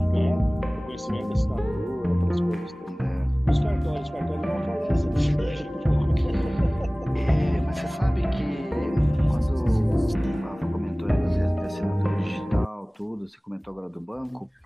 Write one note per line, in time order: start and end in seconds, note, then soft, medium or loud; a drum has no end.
0.00 0.32 F2 loud
0.00 0.13 F3 medium
0.00 0.14 G#3 medium
0.00 0.15 A#3 medium
0.00 0.16 D#4 medium
0.00 0.10 G4 medium
0.00 3.18 A#4 medium
0.00 0.58 D#5 loud
0.00 3.19 G5 medium
0.00 3.16 C6 medium
0.13 1.82 F3 medium
0.13 1.82 G#3 medium
0.13 1.83 A#3 medium
0.13 1.83 D#4 medium
0.13 closed hi-hat medium
0.17 1.84 G4 medium
0.40 0.49 G#2 soft
0.40 kick medium
0.62 1.60 C5 medium
0.62 finger snap loud
0.62 closed hi-hat medium
1.09 1.75 G#2 medium
1.09 closed hi-hat medium
1.35 kick medium
1.57 2.96 A#4 medium
1.57 closed hi-hat medium
2.04 2.27 F2 medium
2.04 closed hi-hat medium
2.21 closed hi-hat medium
2.30 2.50 F3 loud
2.36 closed hi-hat medium
2.52 finger snap loud
2.52 closed hi-hat medium
3.00 3.42 C2 loud
3.00 closed hi-hat medium
3.46 3.90 D2 loud
3.46 4.73 D3 medium
3.46 4.74 G3 medium
3.46 4.74 C4 medium
3.46 4.75 D4 medium
3.46 10.85 G4 medium
3.46 10.86 D5 medium
3.46 3.95 F5 loud
3.46 10.83 G5 medium
3.46 10.79 C6 medium
3.46 kick loud
3.46 closed hi-hat medium
3.46 crash medium
3.50 4.75 F4 medium
3.95 4.43 F5 loud
3.95 closed hi-hat medium
4.21 4.63 E2 medium
4.43 5.34 D5 medium
4.43 snare medium
4.43 closed hi-hat medium
4.89 5.13 E2 loud
4.89 5.95 G3 medium
4.89 5.95 C4 medium
4.89 5.96 D4 medium
4.89 5.95 E4 medium
4.89 kick loud
4.89 closed hi-hat medium
4.93 5.97 F4 medium
5.16 5.35 D3 loud
5.16 kick medium
5.38 6.32 C5 medium
5.38 closed hi-hat medium
5.85 6.28 D2 medium
5.85 kick loud
5.85 closed hi-hat medium
6.10 7.14 G3 medium
6.10 7.15 C4 medium
6.10 7.15 D4 medium
6.10 7.14 E4 medium
6.10 7.16 F4 medium
6.10 kick medium
6.32 6.43 E2 soft
6.32 6.77 A#4 medium
6.32 snare medium
6.32 closed hi-hat medium
6.59 6.78 E2 medium
6.59 kick medium
6.81 closed hi-hat medium
7.06 7.26 C2 medium
7.06 closed hi-hat soft
7.27 7.71 D2 loud
7.27 8.54 F3 medium
7.27 8.55 G3 medium
7.27 8.55 C4 medium
7.27 8.56 D4 medium
7.27 7.65 F5 loud
7.27 kick loud
7.27 closed hi-hat medium
7.31 8.56 F4 medium
7.65 7.76 E5 loud
7.76 8.24 F5 loud
7.76 closed hi-hat medium
8.02 8.21 C2 medium
8.02 kick medium
8.24 8.37 E5 loud
8.24 snare loud
8.24 closed hi-hat medium
8.70 8.82 D2 soft
8.70 9.76 G3 medium
8.70 9.76 C4 medium
8.70 9.77 D4 medium
8.70 9.75 E4 medium
8.70 9.77 F4 medium
8.70 9.94 C5 medium
8.70 closed hi-hat medium
8.97 9.16 D2 medium
8.97 kick medium
9.19 9.61 D2 medium
9.19 kick loud
9.19 closed hi-hat medium
9.66 9.89 A2 medium
9.66 kick loud
9.66 closed hi-hat medium
9.91 10.95 G3 medium
9.91 10.96 C4 medium
9.91 10.96 D4 medium
9.91 10.95 E4 medium
9.91 10.97 F4 loud
9.91 10.58 A#4 medium
9.91 kick medium
10.14 snare loud
10.14 closed hi-hat medium
10.62 11.04 E2 medium
10.62 closed hi-hat medium
10.87 closed hi-hat medium
11.08 11.52 F2 loud
11.08 12.35 F3 medium
11.08 12.36 A#3 medium
11.08 12.66 D#4 medium
11.08 12.37 D#4 medium
11.08 12.36 G#4 medium
11.08 12.66 A#4 medium
11.08 11.54 D#5 loud
11.08 12.66 G5 medium
11.08 12.66 A#5 medium
11.08 kick loud
11.08 closed hi-hat medium
11.12 12.37 G4 medium
11.57 11.71 D#5 loud
11.57 closed hi-hat medium
11.83 12.25 G2 medium
12.05 12.66 C5 loud
12.05 snare medium
12.05 closed hi-hat medium
12.51 12.66 G2 medium
12.51 12.66 F3 medium
12.51 12.66 G#3 medium
12.51 12.66 A#3 medium
12.51 12.66 D#4 medium
12.51 12.61 F#4 medium
12.51 kick medium
12.51 closed hi-hat medium
12.61 12.66 G4 medium